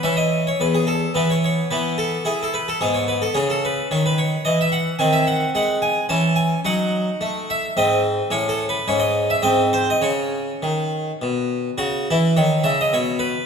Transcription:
<<
  \new Staff \with { instrumentName = "Harpsichord" } { \time 3/4 \key e \major \tempo 4 = 108 << { e''16 dis''8 cis''16 b'16 gis'16 a'8 b'16 cis''16 cis''8 | b'8 a'8 gis'16 a'16 b'16 a'16 gis'16 cis''16 b'16 a'16 | gis'16 a'16 b'8 cis''16 b'16 cis''8 dis''16 e''16 fis''8 | \key cis \minor gis''16 e''16 fis''8 fis''8 gis''8 a''8 gis''8 |
fis''4. e''8 dis''8 r8 | \tuplet 3/2 { cis''8 a'8 b'8 } cis''16 dis''8 e''16 dis''8 bis'16 dis''16 | cis''2 r4 | fis'8 e'8 cis''8 e''16 dis''16 cis''8 b'8 | } \\ { cis'2 b4 | b2 b4 | cis'2. | bis2 cis'4 |
dis'2 bis4 | cis'4 cis'4 bis4 | cis'2. | r2. | } >> }
  \new Staff \with { instrumentName = "Harpsichord" } { \clef bass \time 3/4 \key e \major e4 e,4 e4 | e4 e'4 gis,4 | cis4 dis4 e4 | \key cis \minor dis4 gis4 e4 |
fis4 a4 gis,4 | a,4 gis,4 gis,4 | cis4 dis4 b,4 | cis8 e8 dis8 cis8 b,4 | }
>>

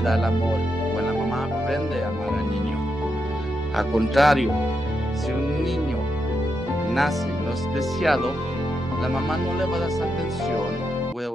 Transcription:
<<
  \new Staff \with { instrumentName = "Violin section" } { \time 3/4 \key f \lydian \tempo 4 = 81 a'2. | fis'2.~ | fis'2 b'4 | a'4 c''2 |
c''4 a'8 b'8 c''4 | }
  \new Staff \with { instrumentName = "Violin section" } { \time 3/4 \key f \lydian a'2 d''8 c''8 | b'8 a'4. d''8 c''8 | b'8 a'8 b'4 a'8 b'8 | c''8 d''8 c''4 b'8 a'8~ |
a'2 d''8 c''8 | }
  \new Staff \with { instrumentName = "Felt piano" } { \time 3/4 \key f \lydian f''4 d''8 g''8 f''4 | b''4 a''2 | fis''4 d''8 r4. | a''2 d'''4 |
c'''4. g''8 f''4 | }
  \new Staff \with { instrumentName = "Felt piano" } { \time 3/4 \key f \lydian <f, a>8 c8 a'8 g'8 a'8 a8 | d,8 a8 a'8 fis'8 a'8 a8 | d,8 a,8 a'8 fis'8 a'8 a8 | f,8 a8 a'8 g'8 a'8 a8 |
f,8 c8 a'8 g'8 a'8 a8 | }
  \new Staff \with { instrumentName = "Viola section" } { \time 3/4 \key f \lydian << { a'2 a'8 a'8~ | a'4 fis'4 fis'8 g8 | a'8 a'8 fis'4 fis'8 g'8 | f'4 a'4 f'4 |
f'4 a'4 a'4 | } \\ { a4 a4 c'4 | b8 a8 g8 fis8 a4~ | a4 b4 a4 | a2 c'8 c'8 |
a4 g4 a8 c'8 | } >> }
  \new Staff \with { instrumentName = "Cello section" } { \clef bass \time 3/4 \key f \lydian f,2. | d,2.~ | d,2. | f,2.~ |
f,2. | }
  \new Staff \with { instrumentName = "Double bass section" } { \clef bass \time 3/4 \key f \lydian f,,2. | d,2.~ | d,2. | f,,2.~ |
f,,2. | }
>>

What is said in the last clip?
da el amor o la mamá aprende a amar al niño. Al contrario, si un niño nace y no es deseado, la mamá no le va a dar esa atención o